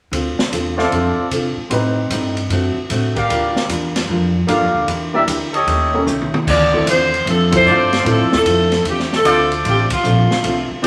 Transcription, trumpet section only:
0.77 1.28 A4 medium
0.77 1.28 C5 medium
0.77 1.28 D5 medium
0.77 1.28 F5 medium
3.15 3.66 G4 medium
3.15 3.66 A#4 medium
3.15 3.66 D5 medium
3.15 3.66 F5 medium
4.48 4.88 G4 medium
4.48 4.88 D5 soft
4.48 4.88 F5 medium
5.14 5.23 G4 medium
5.14 5.23 A#4 medium
5.14 5.23 D5 medium
5.14 5.23 E5 medium
5.53 6.04 G4 medium
5.53 6.04 A4 medium
5.53 6.04 C#5 medium
5.53 6.04 D#5 medium
7.66 8.27 F4 medium
7.66 8.27 A4 medium
7.66 8.27 C5 medium
7.66 8.27 D5 medium
9.25 9.86 F4 medium
9.25 9.85 A4 medium
9.25 9.85 C5 medium
9.25 9.85 D5 medium
10.83 10.87 F4 medium
10.83 10.87 A4 medium
10.83 10.87 C5 medium
10.83 10.87 D5 medium

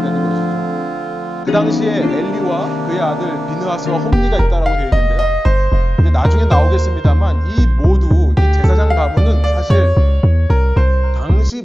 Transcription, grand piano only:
4.13 4.37 G4 loud
4.39 4.45 A#4 loud
4.66 4.93 F5 loud
4.92 5.17 D#5 loud
5.19 5.43 D#5 loud
5.45 6.27 C5 loud
6.25 6.50 A#4 loud
6.51 8.07 C5 loud
8.37 8.64 G4 loud
8.64 8.91 A4 medium
8.90 9.18 F5 loud
9.17 9.42 D5 loud
9.44 9.68 D5 loud
9.70 10.52 C#5 loud
10.50 10.77 A#4 loud
10.77 11.50 C5 medium

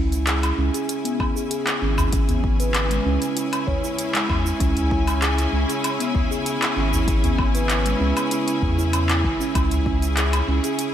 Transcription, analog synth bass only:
0.00 0.52 C#2 medium
0.58 0.70 C#2 medium
1.82 2.99 G#1 loud
3.06 3.18 C#2 medium
4.29 4.53 E2 medium
4.60 5.47 C#2 medium
5.53 5.65 C#2 medium
6.77 7.94 G#1 loud
8.01 8.12 C#2 medium
8.62 9.26 E2 loud
9.24 9.36 G#1 medium
9.55 10.42 C#2 loud
10.48 10.60 C#2 medium

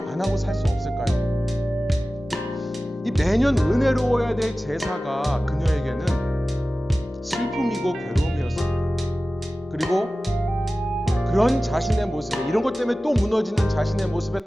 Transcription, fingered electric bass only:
0.26 1.05 G#1 medium
1.08 3.12 A#1 medium
3.17 3.54 G1 medium
3.58 4.79 G#1 medium
4.85 muted fingered electric bass stroke soft
5.26 6.04 C2 medium
6.09 8.12 C2 medium
8.17 8.54 E1 medium
8.60 9.80 F1 medium
9.85 muted fingered electric bass stroke soft
10.27 11.05 G#1 medium
11.09 13.17 A#1 medium
13.17 13.54 G1 medium
13.59 14.40 G#1 medium

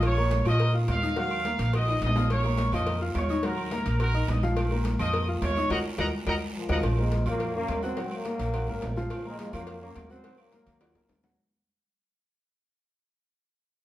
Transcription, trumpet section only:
0.05 0.44 C#5 loud
0.05 0.43 C#6 medium
0.48 0.73 D#5 loud
0.48 0.73 D#6 medium
0.90 1.15 F5 loud
1.18 1.70 F5 loud
1.75 2.01 D#5 loud
1.75 2.01 D#6 medium
2.03 2.28 D#5 loud
2.03 2.28 D#6 medium
2.31 2.70 C#5 loud
2.31 2.70 C#6 medium
2.74 3.00 D#5 medium
2.74 3.00 D#6 medium
3.16 3.42 C#5 medium
3.16 3.42 C#6 medium
3.44 3.99 A#4 medium
3.44 4.00 A#5 medium
4.00 4.27 A#4 loud
4.00 4.27 A#5 medium
4.29 4.43 D#5 medium
4.29 4.43 D#6 medium
5.00 5.26 D#5 loud
5.00 5.26 D#6 medium
5.43 5.69 C#5 loud
5.43 5.69 C#6 medium
5.70 5.77 D#5 medium
5.70 5.77 F#5 medium
5.70 5.77 A#5 medium
5.99 6.06 D#5 loud
5.99 6.06 F#5 loud
5.99 6.06 A#5 loud
6.27 6.34 D#5 loud
6.27 6.34 F#5 loud
6.27 6.34 A#5 loud
6.70 6.77 D#5 loud
6.70 6.77 F#5 loud
6.70 6.77 A#5 loud

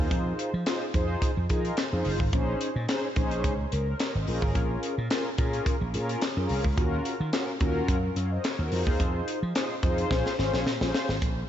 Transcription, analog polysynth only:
0.00 0.50 D#4 medium
0.00 0.51 F4 medium
0.00 0.51 G#4 medium
0.00 0.54 C5 medium
0.66 0.85 D#4 medium
0.66 0.85 F4 medium
0.66 0.85 G#4 medium
0.66 0.85 C5 medium
0.94 1.31 D#4 medium
0.94 1.31 F4 medium
0.94 1.31 G#4 medium
0.94 1.31 C5 loud
1.49 1.77 D#4 medium
1.49 1.77 F4 medium
1.49 1.77 G#4 medium
1.49 1.77 A#4 medium
1.92 2.19 D#4 medium
1.92 2.19 F4 medium
1.92 2.19 G#4 medium
1.92 2.19 C5 medium
2.33 2.69 C#4 medium
2.33 2.70 D#4 medium
2.33 2.70 G#4 medium
2.33 2.70 C5 medium
2.88 3.07 C#4 medium
2.88 3.07 D#4 medium
2.88 3.07 G#4 medium
2.88 3.07 C5 loud
3.16 3.53 C#4 loud
3.16 3.53 D#4 medium
3.16 3.53 G#4 medium
3.16 3.53 C5 loud
3.72 3.98 A#4 medium
4.00 4.14 A#4 medium
4.00 4.14 C#5 medium
4.15 4.41 C5 medium
4.15 4.41 D#5 medium
4.27 4.95 C#4 medium
4.27 4.95 F4 medium
4.27 4.95 G#4 medium
4.27 4.95 A#4 medium
5.11 5.29 C#4 medium
5.11 5.30 F4 medium
5.11 5.30 G#4 medium
5.11 5.30 A#4 medium
5.38 5.75 C#4 medium
5.38 5.75 F4 medium
5.38 5.75 G#4 medium
5.38 5.75 A#4 medium
5.94 6.21 C#4 loud
5.94 6.21 F4 medium
5.94 6.21 G#4 medium
5.94 6.21 A#4 loud
6.37 6.64 C#4 medium
6.37 6.64 F4 medium
6.37 6.64 G#4 medium
6.37 6.64 A#4 medium
6.77 7.14 C#4 medium
6.77 7.14 F4 medium
6.77 7.14 F#4 medium
6.77 7.14 A#4 loud
7.33 7.52 C#4 medium
7.33 7.52 F4 medium
7.33 7.52 F#4 medium
7.33 7.52 A#4 medium
7.60 7.97 C#4 loud
7.60 7.97 F4 medium
7.60 7.97 F#4 medium
7.60 7.98 A#4 loud
8.17 8.31 C#5 medium
8.17 8.31 F5 medium
8.31 8.44 C5 medium
8.31 8.44 D#5 medium
8.44 8.58 A#4 medium
8.44 8.58 C#5 medium
8.59 8.86 F#4 medium
8.59 8.85 A#4 medium
8.71 9.39 D#4 medium
8.71 9.39 F4 medium
8.71 9.39 G#4 medium
8.71 9.40 C5 medium
9.55 9.74 D#4 medium
9.55 9.74 F4 medium
9.55 9.74 G#4 medium
9.55 9.74 C5 medium
9.83 10.11 D#4 medium
9.83 10.09 F4 medium
9.83 10.09 G#4 medium
9.83 10.10 C5 loud
10.10 10.33 C#4 medium
10.10 10.33 F4 medium
10.10 10.33 G#4 medium
10.10 10.33 C5 loud
10.38 10.66 C#4 medium
10.38 10.66 F4 medium
10.38 10.66 G#4 medium
10.38 10.66 C5 loud
10.81 11.08 C#4 loud
10.81 11.08 F4 medium
10.81 11.08 G#4 medium
10.81 11.08 C5 loud

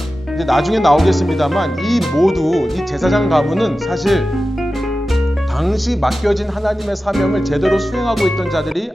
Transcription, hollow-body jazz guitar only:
0.00 0.96 F#3 medium
0.00 0.98 A#3 soft
0.00 0.26 D#4 soft
0.27 0.62 D#4 medium
0.51 0.74 F4 medium
0.77 0.95 G#4 medium
0.96 3.01 F3 medium
0.96 3.03 C#4 medium
1.01 2.52 D#4 medium
1.01 1.28 A4 medium
1.29 1.51 A#4 medium
1.52 1.75 C5 loud
1.78 1.97 C#5 medium
2.03 2.27 C5 medium
2.28 2.65 A#4 medium
2.53 2.77 A4 loud
2.78 2.98 F#4 medium
3.01 7.12 A#3 medium
3.01 4.71 C#4 medium
3.06 3.35 G#4 medium
3.12 4.74 C5 medium
3.36 3.56 A#4 medium
3.57 3.81 C#5 loud
3.81 4.01 A#4 medium
4.06 4.39 G#4 medium
4.33 4.70 C4 medium
4.58 4.73 F4 medium
4.73 7.13 C#4 soft
4.73 4.82 G#4 soft
4.73 7.14 C5 soft
4.83 5.04 G#4 medium
5.11 5.37 A#4 medium
5.37 5.59 C#5 medium
7.14 8.72 A#3 medium
7.14 8.72 C#4 medium
7.14 8.72 G#4 soft
7.14 7.65 C5 medium
7.65 7.90 D#5 loud
7.94 8.14 C5 medium
8.20 8.45 C#5 loud
8.46 8.71 C5 medium

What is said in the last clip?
이제 나중에 나오겠습니다만 이 모두 이 제사장 가문은 사실 당시 맡겨진 하나님의 사명을 제대로 수행하고 있던 자들이